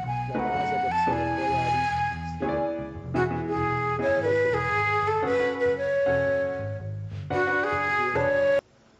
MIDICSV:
0, 0, Header, 1, 4, 480
1, 0, Start_track
1, 0, Tempo, 519931
1, 989, Time_signature, 4, 2, 24, 8
1, 7932, End_track
2, 0, Start_track
2, 0, Title_t, "Flute"
2, 0, Program_c, 0, 73
2, 69, Note_on_c, 0, 80, 85
2, 362, Note_on_c, 0, 78, 95
2, 376, Note_off_c, 0, 80, 0
2, 845, Note_on_c, 0, 81, 93
2, 859, Note_off_c, 0, 78, 0
2, 1045, Note_on_c, 0, 80, 109
2, 1058, Note_off_c, 0, 81, 0
2, 2457, Note_off_c, 0, 80, 0
2, 2915, Note_on_c, 0, 66, 91
2, 2981, Note_off_c, 0, 66, 0
2, 3217, Note_on_c, 0, 68, 95
2, 3657, Note_off_c, 0, 68, 0
2, 3712, Note_on_c, 0, 73, 97
2, 3871, Note_off_c, 0, 73, 0
2, 3898, Note_on_c, 0, 71, 100
2, 4190, Note_on_c, 0, 68, 98
2, 4203, Note_off_c, 0, 71, 0
2, 4685, Note_on_c, 0, 69, 84
2, 4699, Note_off_c, 0, 68, 0
2, 4849, Note_off_c, 0, 69, 0
2, 4854, Note_on_c, 0, 71, 99
2, 5117, Note_off_c, 0, 71, 0
2, 5166, Note_on_c, 0, 71, 93
2, 5318, Note_off_c, 0, 71, 0
2, 5334, Note_on_c, 0, 73, 95
2, 6244, Note_off_c, 0, 73, 0
2, 6767, Note_on_c, 0, 66, 92
2, 7051, Note_on_c, 0, 68, 108
2, 7065, Note_off_c, 0, 66, 0
2, 7533, Note_on_c, 0, 73, 110
2, 7547, Note_off_c, 0, 68, 0
2, 7932, Note_off_c, 0, 73, 0
2, 7932, End_track
3, 0, Start_track
3, 0, Title_t, "Grand piano"
3, 0, Program_c, 1, 0
3, 318, Note_on_c, 1, 57, 64
3, 320, Note_on_c, 1, 66, 65
3, 321, Note_on_c, 1, 63, 67
3, 321, Note_on_c, 1, 71, 77
3, 673, Note_off_c, 1, 57, 0
3, 674, Note_off_c, 1, 66, 0
3, 674, Note_off_c, 1, 71, 0
3, 675, Note_off_c, 1, 63, 0
3, 983, Note_on_c, 1, 59, 70
3, 987, Note_on_c, 1, 68, 65
3, 987, Note_on_c, 1, 74, 69
3, 990, Note_on_c, 1, 52, 55
3, 991, Note_on_c, 1, 64, 62
3, 1492, Note_off_c, 1, 59, 0
3, 1494, Note_off_c, 1, 68, 0
3, 1494, Note_off_c, 1, 74, 0
3, 1496, Note_off_c, 1, 64, 0
3, 1728, Note_off_c, 1, 52, 0
3, 2233, Note_on_c, 1, 59, 72
3, 2235, Note_on_c, 1, 73, 71
3, 2237, Note_on_c, 1, 64, 69
3, 2238, Note_on_c, 1, 68, 72
3, 2284, Note_off_c, 1, 73, 0
3, 2296, Note_on_c, 1, 74, 94
3, 2591, Note_off_c, 1, 59, 0
3, 2593, Note_off_c, 1, 64, 0
3, 2593, Note_off_c, 1, 68, 0
3, 2622, Note_off_c, 1, 74, 0
3, 2899, Note_on_c, 1, 52, 60
3, 2900, Note_on_c, 1, 59, 68
3, 2903, Note_on_c, 1, 68, 67
3, 2904, Note_on_c, 1, 64, 65
3, 2904, Note_on_c, 1, 76, 66
3, 2981, Note_off_c, 1, 59, 0
3, 2983, Note_off_c, 1, 68, 0
3, 2984, Note_off_c, 1, 64, 0
3, 2984, Note_off_c, 1, 76, 0
3, 3050, Note_on_c, 1, 64, 63
3, 3052, Note_on_c, 1, 59, 70
3, 3052, Note_on_c, 1, 68, 59
3, 3056, Note_on_c, 1, 76, 69
3, 3350, Note_off_c, 1, 64, 0
3, 3351, Note_off_c, 1, 59, 0
3, 3351, Note_off_c, 1, 68, 0
3, 3353, Note_off_c, 1, 76, 0
3, 3643, Note_off_c, 1, 52, 0
3, 3681, Note_on_c, 1, 59, 63
3, 3682, Note_on_c, 1, 64, 59
3, 3684, Note_on_c, 1, 68, 64
3, 3686, Note_on_c, 1, 75, 59
3, 3729, Note_off_c, 1, 75, 0
3, 3744, Note_on_c, 1, 76, 72
3, 4179, Note_off_c, 1, 59, 0
3, 4179, Note_off_c, 1, 64, 0
3, 4180, Note_off_c, 1, 68, 0
3, 4211, Note_off_c, 1, 76, 0
3, 4822, Note_on_c, 1, 61, 69
3, 4824, Note_on_c, 1, 69, 59
3, 4825, Note_on_c, 1, 66, 64
3, 4825, Note_on_c, 1, 78, 77
3, 4902, Note_off_c, 1, 61, 0
3, 4903, Note_off_c, 1, 69, 0
3, 4904, Note_off_c, 1, 66, 0
3, 4904, Note_off_c, 1, 78, 0
3, 4976, Note_on_c, 1, 66, 62
3, 4980, Note_on_c, 1, 61, 76
3, 4982, Note_on_c, 1, 69, 65
3, 4982, Note_on_c, 1, 78, 78
3, 5272, Note_off_c, 1, 66, 0
3, 5275, Note_off_c, 1, 61, 0
3, 5275, Note_off_c, 1, 78, 0
3, 5276, Note_off_c, 1, 69, 0
3, 5595, Note_on_c, 1, 66, 61
3, 5595, Note_on_c, 1, 78, 76
3, 5598, Note_on_c, 1, 61, 74
3, 5599, Note_on_c, 1, 69, 61
3, 6096, Note_off_c, 1, 66, 0
3, 6096, Note_off_c, 1, 78, 0
3, 6097, Note_off_c, 1, 61, 0
3, 6098, Note_off_c, 1, 69, 0
3, 6741, Note_on_c, 1, 66, 68
3, 6742, Note_on_c, 1, 71, 69
3, 6744, Note_on_c, 1, 62, 70
3, 6745, Note_on_c, 1, 78, 85
3, 6821, Note_off_c, 1, 66, 0
3, 6822, Note_off_c, 1, 71, 0
3, 6823, Note_off_c, 1, 62, 0
3, 6823, Note_off_c, 1, 78, 0
3, 6893, Note_on_c, 1, 71, 70
3, 6896, Note_on_c, 1, 78, 81
3, 6897, Note_on_c, 1, 62, 75
3, 6897, Note_on_c, 1, 66, 67
3, 7190, Note_off_c, 1, 71, 0
3, 7192, Note_off_c, 1, 62, 0
3, 7192, Note_off_c, 1, 66, 0
3, 7192, Note_off_c, 1, 78, 0
3, 7525, Note_on_c, 1, 62, 76
3, 7528, Note_on_c, 1, 81, 71
3, 7529, Note_on_c, 1, 71, 65
3, 7531, Note_on_c, 1, 66, 61
3, 7932, Note_off_c, 1, 62, 0
3, 7932, Note_off_c, 1, 66, 0
3, 7932, Note_off_c, 1, 71, 0
3, 7932, Note_off_c, 1, 81, 0
3, 7932, End_track
4, 0, Start_track
4, 0, Title_t, "Picked electric bass"
4, 0, Program_c, 2, 34
4, 28, Note_on_c, 2, 35, 91
4, 251, Note_off_c, 2, 35, 0
4, 333, Note_on_c, 2, 37, 86
4, 468, Note_off_c, 2, 37, 0
4, 501, Note_on_c, 2, 42, 86
4, 727, Note_off_c, 2, 42, 0
4, 810, Note_on_c, 2, 41, 83
4, 986, Note_on_c, 2, 28, 98
4, 999, Note_off_c, 2, 41, 0
4, 1209, Note_off_c, 2, 28, 0
4, 1379, Note_on_c, 2, 28, 98
4, 1670, Note_off_c, 2, 28, 0
4, 1760, Note_on_c, 2, 28, 86
4, 1900, Note_off_c, 2, 28, 0
4, 1949, Note_on_c, 2, 40, 96
4, 2171, Note_off_c, 2, 40, 0
4, 2240, Note_on_c, 2, 38, 85
4, 2381, Note_off_c, 2, 38, 0
4, 2572, Note_on_c, 2, 37, 75
4, 2685, Note_off_c, 2, 37, 0
4, 2719, Note_on_c, 2, 30, 86
4, 2791, Note_off_c, 2, 30, 0
4, 2806, Note_on_c, 2, 29, 81
4, 2879, Note_off_c, 2, 29, 0
4, 2904, Note_on_c, 2, 28, 117
4, 3128, Note_off_c, 2, 28, 0
4, 3286, Note_on_c, 2, 28, 95
4, 3359, Note_off_c, 2, 28, 0
4, 3369, Note_on_c, 2, 28, 83
4, 3669, Note_off_c, 2, 28, 0
4, 3765, Note_on_c, 2, 30, 89
4, 3839, Note_off_c, 2, 30, 0
4, 3855, Note_on_c, 2, 32, 97
4, 4083, Note_off_c, 2, 32, 0
4, 4160, Note_on_c, 2, 28, 89
4, 4300, Note_off_c, 2, 28, 0
4, 4343, Note_on_c, 2, 32, 91
4, 4568, Note_off_c, 2, 32, 0
4, 4638, Note_on_c, 2, 31, 94
4, 4779, Note_off_c, 2, 31, 0
4, 4818, Note_on_c, 2, 30, 107
4, 5044, Note_off_c, 2, 30, 0
4, 5221, Note_on_c, 2, 30, 100
4, 5511, Note_off_c, 2, 30, 0
4, 5608, Note_on_c, 2, 28, 85
4, 5745, Note_off_c, 2, 28, 0
4, 5785, Note_on_c, 2, 30, 97
4, 6008, Note_off_c, 2, 30, 0
4, 6085, Note_on_c, 2, 32, 88
4, 6223, Note_off_c, 2, 32, 0
4, 6275, Note_on_c, 2, 32, 91
4, 6495, Note_off_c, 2, 32, 0
4, 6568, Note_on_c, 2, 31, 86
4, 6705, Note_off_c, 2, 31, 0
4, 6744, Note_on_c, 2, 30, 103
4, 6968, Note_off_c, 2, 30, 0
4, 7130, Note_on_c, 2, 30, 104
4, 7312, Note_off_c, 2, 30, 0
4, 7510, Note_on_c, 2, 28, 91
4, 7584, Note_off_c, 2, 28, 0
4, 7600, Note_on_c, 2, 30, 82
4, 7675, Note_off_c, 2, 30, 0
4, 7700, Note_on_c, 2, 30, 101
4, 7925, Note_off_c, 2, 30, 0
4, 7932, End_track
0, 0, End_of_file